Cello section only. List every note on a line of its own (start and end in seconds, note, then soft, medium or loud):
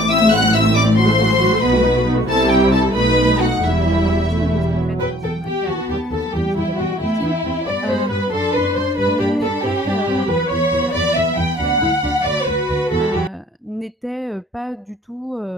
0.00 1.59 A2 medium
1.63 2.27 B2 medium
2.28 2.91 C3 medium
2.95 3.63 B2 medium
3.63 4.77 E2 medium
5.68 6.30 B3 soft
6.34 7.00 G3 soft
7.00 7.22 A3 soft
7.23 7.31 B3 soft
7.45 7.53 C4 soft
7.66 8.31 B3 soft
8.32 8.96 D4 soft
8.98 9.62 D4 medium
9.64 9.72 E4 soft
9.86 9.94 D4 medium
10.07 10.29 C4 medium
10.29 11.57 B3 medium
11.59 11.81 D4 medium
11.81 11.89 E4 medium
12.03 12.11 D4 soft
12.25 13.27 F#4 medium